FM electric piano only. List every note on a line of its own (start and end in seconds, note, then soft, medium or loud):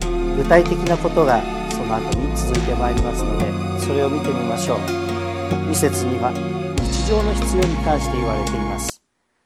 0.00 0.94 D#3 medium
0.00 0.95 F#3 medium
0.00 0.95 A3 medium
0.00 0.95 C4 medium
0.00 0.96 F4 loud
0.00 3.42 G#4 medium
2.12 2.91 D#3 medium
2.12 2.91 F#3 medium
2.12 2.55 A3 medium
2.12 2.56 C4 medium
2.12 2.56 F4 loud
2.55 2.76 A3 medium
2.55 2.75 F#4 medium
2.76 2.97 A3 medium
2.76 2.96 F4 medium
2.98 3.18 C4 medium
2.98 3.18 A4 medium
3.19 3.59 D#4 medium
3.19 3.59 C5 medium
3.39 4.44 F#2 medium
3.39 4.44 D#3 medium
3.39 3.46 F3 medium
3.39 4.45 A#3 medium
3.39 4.45 C#4 medium
3.39 4.45 F4 medium
3.46 4.48 F#3 medium
5.50 6.29 F#2 medium
5.50 6.29 D#3 medium
5.50 6.30 F#3 medium
5.50 6.30 A#3 medium
5.50 6.30 C#4 medium
5.50 6.30 F#4 loud
6.77 7.82 C#3 medium
6.77 7.82 G#3 medium
6.77 7.83 A#3 medium
6.77 7.83 C4 medium
6.77 7.83 F4 medium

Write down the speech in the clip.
具体的なことがその後に続いてまいりますのでそれを見てみましょう。2節には 日常の必要に関して言われています。